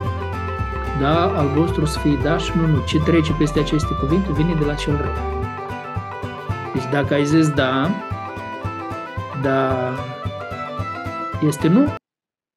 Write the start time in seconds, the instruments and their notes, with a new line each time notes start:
0.00 sub bass F2, bagpipes D5, tin whistle C6, bodhran
0.05 bouzouki A2 F3 C4 G4, mandolin C5, bagpipes C5, bodhran
0.17 bouzouki G4, bagpipes B4 D5, tin whistle B5
0.22 bouzouki F3 C4, mandolin B4, bodhran
0.32 bouzouki A2 F3 C4 G4, bagpipes A4, mandolin A4, tin whistle A5, bodhran
0.40 bodhran
0.47 bouzouki F3 C4 G4, tin whistle B5, bodhran
0.54 bouzouki A2, tin whistle A5
0.58 sub bass C2, bouzouki F3 C4 G4, bodhran
0.66 tin whistle G5
0.71 bouzouki C4 G4, tin whistle A5
0.75 sub bass C2, bouzouki F3, bodhran
0.84 bouzouki A2 F3 C4 G4, bodhran
1.00 bouzouki F3 C4 G4, bodhran
1.09 bouzouki C3 F3, bodhran
1.13 sub bass F2, bouzouki A3 F4, mandolin G4, bagpipes G4, tin whistle G5, bodhran
1.26 bouzouki F3 A3 F4, mandolin A4, tin whistle A5, bodhran
1.32 bagpipes A4, bodhran
1.38 bouzouki C3 F3 A3 F4, mandolin G4, tin whistle G5, bodhran
1.42 bagpipes G4
1.50 bouzouki F4, bagpipes A4, bodhran
1.55 bouzouki F3 A3, mandolin G4, bagpipes G4, tin whistle G5, bodhran
1.65 sub bass C2, bouzouki C3 F3 A3 F4, mandolin B4
1.69 bagpipes B4, tin whistle B5, bodhran
1.81 sub bass C2, bouzouki A3 F4, mandolin A4, bagpipes D5
1.85 bouzouki F3, bagpipes A4, tin whistle A5
1.93 bouzouki C3 F3 A3 F4, mandolin B4, bagpipes B4, tin whistle B5, bodhran
2.09 bouzouki F3 A3 F4, bodhran
2.16 bodhran
2.20 sub bass A1, bouzouki C3 E3 A3 E4, mandolin G4, bagpipes G4, tin whistle G5, bodhran
2.37 bouzouki E3 A3 E4, mandolin A4, bagpipes A4, tin whistle A5, bodhran
2.42 bodhran
2.47 bouzouki C3 E3 A3 E4, mandolin A4, bagpipes A4, tin whistle A5, bodhran
2.56 bodhran
2.62 bouzouki E3 A3 E4, bagpipes B4, mandolin B4, tin whistle B5, bodhran
2.75 sub bass E2, bouzouki C3 E3 A3 E4, mandolin C5, bagpipes C5, tin whistle D6, bodhran
2.80 tin whistle C6
2.91 sub bass E2, bouzouki E3 A3 E4
3.00 bouzouki C3 E3 A3 E4, mandolin D5, tin whistle D6, bodhran
3.05 bagpipes D5
3.15 bouzouki E3 A3 E4, mandolin C5, bagpipes E5, bodhran
3.20 bagpipes C5, bodhran
3.27 sub bass F1, bouzouki A2 G3 C4 F4, mandolin C5, bagpipes D5, tin whistle C6, bodhran
3.32 bagpipes C5
3.43 bouzouki G3 C4 F4, mandolin D5, bagpipes E5, bodhran
3.48 bagpipes D5, bodhran
3.55 bouzouki A2 G3 C4 F4, mandolin C5, bagpipes C5, tin whistle C6 D6, bodhran
3.63 bodhran
3.70 bouzouki G3 C4 F4, mandolin E5, bagpipes E5, bodhran
3.82 sub bass C2, bouzouki A2 G3 C4 F4, mandolin D5, bagpipes D5, tin whistle D6, bodhran
3.97 sub bass C2, bouzouki G3 C4 F4
4.09 bouzouki A2 G3 C4 F4, bagpipes C5, mandolin C5, tin whistle D6, bodhran
4.14 tin whistle C6
4.24 bouzouki G3 C4 F4, bagpipes D5, bodhran
4.31 bouzouki G2, bagpipes C5, bodhran
4.35 sub bass G1, bouzouki D3 B3 G4, mandolin B4, bagpipes B4, tin whistle B5, bodhran
4.50 bouzouki D3 B3 G4, bodhran
4.58 bouzouki G2, bagpipes D5, tin whistle B5, bodhran
4.63 bouzouki D3 B3 G4, mandolin B4, bagpipes B4, bodhran
4.71 bodhran
4.77 bouzouki D3 B3 G4, bodhran
4.88 sub bass D2, bouzouki G2 D3 B3 G4, mandolin A4, bagpipes A4, tin whistle A5, bodhran
5.04 sub bass D2, bouzouki D3 B3 G4, bodhran
5.14 bouzouki G2 D3 B3 G4, mandolin G4, tin whistle A5, bodhran
5.19 bagpipes G4, tin whistle G5
5.30 bouzouki D3 B3 G4, bodhran
5.37 bodhran
5.42 bouzouki G2 D3 B3 G4, bagpipes A4, tin whistle A5, bodhran
5.57 bouzouki B3 G4, bagpipes G4, tin whistle G5, bodhran
5.61 bouzouki D3
5.66 bouzouki G2, bagpipes B4 D5, tin whistle B5
5.70 bouzouki D3 B3 G4, bodhran
5.84 bouzouki D3 B3 G4, bagpipes A4, tin whistle A5
5.95 bouzouki G2 D3 B3 G4, bagpipes G4, tin whistle G5, bodhran
6.11 bouzouki D3 B3 G4, bagpipes B4, tin whistle B5, bodhran
6.22 bouzouki G2 D3 B3 G4, bagpipes B4 D5, tin whistle B5, bodhran
6.31 bagpipes D5, bodhran
6.38 bouzouki D3 B3 G4, bagpipes B4, tin whistle B5, bodhran
6.46 bouzouki C3, bagpipes D5, tin whistle A5, bodhran
6.50 bouzouki F3 A3 F4, bagpipes A4
6.64 bouzouki A3 F4, bagpipes G4, tin whistle G5, bodhran
6.68 bouzouki F3
6.74 bouzouki C3 F3 A3, bagpipes B4, tin whistle A5, bodhran
6.78 bouzouki F4, bagpipes A4
6.92 bouzouki F3 A3 F4, bagpipes B4, tin whistle B5
7.03 bouzouki C3 F3 A3 F4, bagpipes C5, tin whistle C6, bodhran
7.15 bouzouki F4, bagpipes A4 B4, bodhran
7.19 bouzouki F3 A3, tin whistle A5
7.29 bouzouki C3 F3 A3 F4, bagpipes A4, tin whistle B5, bodhran
7.33 tin whistle A5
7.38 bodhran
7.46 bouzouki F3 A3 F4, bodhran
7.54 bouzouki A2 G3 C4, bagpipes A4 B4, tin whistle A5, bodhran
7.59 bouzouki E4
7.72 bouzouki G3 C4 E4, bagpipes G4, tin whistle G5, bodhran
7.84 bouzouki A2 G3 C4 E4, bagpipes B4, tin whistle B5, bodhran
7.99 bouzouki G3 C4 E4, bagpipes A4, tin whistle A5
8.10 bouzouki A2 G3 C4 E4, bagpipes G4, tin whistle G5, bodhran
8.25 bouzouki G3 C4 E4, bagpipes B4, bodhran
8.36 bouzouki A2 G3 C4 E4, bagpipes B4, tin whistle B5 D6, bodhran
8.45 bodhran
8.52 bouzouki G3 C4 E4, bodhran
8.61 bouzouki G2 E3 C4, bagpipes A4 D5, tin whistle A5, bodhran
8.65 bouzouki E4
8.79 bouzouki E3 C4 E4, bagpipes G4, tin whistle G5, bodhran
8.90 bouzouki G2 E3 C4 E4, bagpipes A4, tin whistle A5, bodhran
9.06 bouzouki E3 C4 E4, bagpipes B4, tin whistle B5
9.17 bouzouki G2 E3 C4 E4, bagpipes C5, tin whistle C6, bodhran
9.29 bouzouki C4 E4, bagpipes A4 D5, tin whistle A5, bodhran
9.34 bouzouki E3
9.41 bouzouki G2 E3 C4 E4, bagpipes B4, tin whistle A5, bodhran
9.45 bagpipes A4
9.52 bodhran
9.59 bouzouki E3 C4 E4, bodhran
9.69 bouzouki G2 D3 B3 D4, mandolin B4, bagpipes D5, tin whistle B5, bodhran
9.73 bagpipes B4
9.85 bouzouki D3 B3 D4, mandolin C5, bodhran
9.92 bouzouki G2, tin whistle E6
9.97 bouzouki D3 B3 D4, mandolin D5, bagpipes D5, tin whistle D6, bodhran
10.12 bouzouki D3 B3 D4
10.23 bouzouki G2 D3 B3 D4, mandolin D5, bagpipes D5 E5, tin whistle D6, bodhran
10.38 bouzouki D3 B3 D4, mandolin F5, bagpipes F5, tin whistle F6, bodhran
10.50 bouzouki G2 D3 B3 D4, bagpipes E5, mandolin E5, tin whistle E6, bodhran
10.60 bodhran
10.65 bouzouki D3 B3 D4, bagpipes D5, tin whistle D6, bodhran
10.77 bouzouki A2 E3 C4 E4, tin whistle E6, bodhran
10.81 mandolin E5, bagpipes E5
10.93 bouzouki E3 C4 E4, mandolin F5, bagpipes F5, bodhran
11.04 bouzouki A2 E3 C4 E4, mandolin E5, bagpipes E5, tin whistle E6, bodhran
11.20 bouzouki E3 C4 E4
11.32 bouzouki A2 E3 C4 E4, mandolin C5, bagpipes C5, tin whistle C6, bodhran
11.45 bouzouki E4, mandolin B4, bagpipes D5, tin whistle B5, bodhran
11.50 bouzouki E3 C4, bagpipes B4
11.59 bouzouki A2 E3 C4 E4, mandolin A4, bagpipes A4, tin whistle A5, bodhran
11.67 bodhran
11.74 bouzouki E3 C4 E4, bodhran
11.86 bouzouki G2 E3 C4 E4, mandolin A4, bagpipes B4, tin whistle A5, bodhran
11.90 bagpipes A4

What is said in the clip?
Da, al vostru să fie da și nu, nu. Ce trece peste aceste cuvinte vine de la cel rău. Deci dacă ai zis da, da este nu,